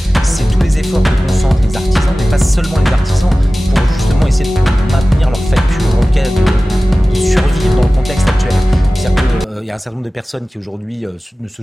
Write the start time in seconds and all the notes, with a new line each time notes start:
Already playing: E2 F#3 F#4
0.05 F#1, closed hi-hat
0.16 F#2, kick, clap, closed hi-hat
0.27 F#1 E3, closed hi-hat
0.38 F#1 A2, open hi-hat
0.50 F#1 F#2, closed hi-hat
0.61 F#1, kick, closed hi-hat
0.72 F#1, closed hi-hat
0.83 open hi-hat
0.95 F#1 F#2, closed hi-hat
1.06 A2, kick, clap
1.17 F#1 F#2, closed hi-hat
1.28 F#1 F#2, open hi-hat
1.40 F#1, closed hi-hat
1.51 F#2, kick, closed hi-hat
1.63 F#1 G#2, closed hi-hat
1.74 E2, open hi-hat
1.85 F#1, closed hi-hat
1.96 F#2, kick, clap, closed hi-hat
2.08 F#1 E3, closed hi-hat
2.19 F#1 A2, open hi-hat
2.30 F#1 F#2, closed hi-hat
2.41 F#1, kick, closed hi-hat
2.53 F#1, closed hi-hat
2.64 open hi-hat
2.75 F#1 F#2, closed hi-hat
2.86 A2, kick, clap
2.98 F#1 F#2, closed hi-hat
3.09 F#1 F#2, open hi-hat
3.21 F#1, closed hi-hat
3.32 F#2, kick, closed hi-hat
3.43 F#1 G#2, closed hi-hat
3.54 E2, open hi-hat
3.66 F#1, closed hi-hat
3.77 F#2, kick, clap, closed hi-hat
3.88 F#1 E3, closed hi-hat
3.99 F#1 A2, open hi-hat
4.11 F#1 F#2, closed hi-hat
4.22 F#1, kick, closed hi-hat
4.33 F#1, closed hi-hat
4.44 open hi-hat
4.56 F#1 F#2, closed hi-hat
4.67 A2, kick, clap
4.78 F#1 F#2, closed hi-hat
4.89 F#1 F#2, open hi-hat
5.01 F#1, closed hi-hat
5.12 F#2, kick, closed hi-hat
5.24 F#1 G#2, closed hi-hat
5.35 E2, open hi-hat
5.46 F#1, closed hi-hat
5.57 F#2, kick, clap, closed hi-hat
5.69 F#1 E3, closed hi-hat
5.80 F#1 A2, open hi-hat
5.91 F#1 F#2, closed hi-hat
6.02 F#1, kick, closed hi-hat
6.14 F#1, closed hi-hat
6.25 open hi-hat
6.36 F#1 F#2, closed hi-hat
6.47 F#3, kick, clap
6.59 F#1 F#2, closed hi-hat
6.70 F#1 G#2, open hi-hat
6.81 F#1, closed hi-hat
6.92 F#2, kick, closed hi-hat
7.04 F#1 G#2, closed hi-hat
7.15 E2, open hi-hat
7.27 F#1, closed hi-hat
7.38 F#2, kick, clap, closed hi-hat
7.49 F#1 E3, closed hi-hat
7.60 F#1 A2, open hi-hat
7.72 F#1 F#2, closed hi-hat
7.83 F#1, kick, closed hi-hat
7.94 F#1, closed hi-hat
8.05 open hi-hat
8.17 F#1 F#2, closed hi-hat
8.28 A2, kick, clap
8.39 F#1 F#2, closed hi-hat
8.50 F#1 F#2, open hi-hat
8.62 F#1, closed hi-hat
8.73 F#2, kick, closed hi-hat
8.84 F#1 G#2, closed hi-hat
8.95 E2, open hi-hat
9.07 F#1, closed hi-hat
9.18 F#2, kick, clap, closed hi-hat
9.30 F#1 E3, closed hi-hat
9.41 F#1 A2, open hi-hat